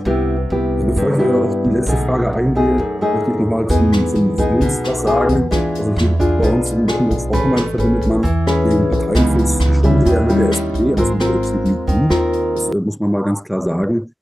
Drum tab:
HH |--------|--------|xxxxxxxx|xxxxxxxx|
SD |--------|--------|-r---r--|r-r---r-|
BD |--------|--------|o--oo--o|o--oo--o|

HH |xxxxxxxx|xxxxxxxx|xxxxxxxx|
SD |-r---r--|r-r---r-|-r---r--|
BD |o--oo--o|o--oo--o|o---o---|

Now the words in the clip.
Ja, bevor ich äh, auf die letzte Frage eingehe, möchte ich nochmal zum, zum Filz was sagen. Also hier bei uns in Mecklenburg-Vorpommern verbindet man den Parteienfilz schon eher mit der SPD als mit der CDU. Das äh, muss man mal ganz klar sagen.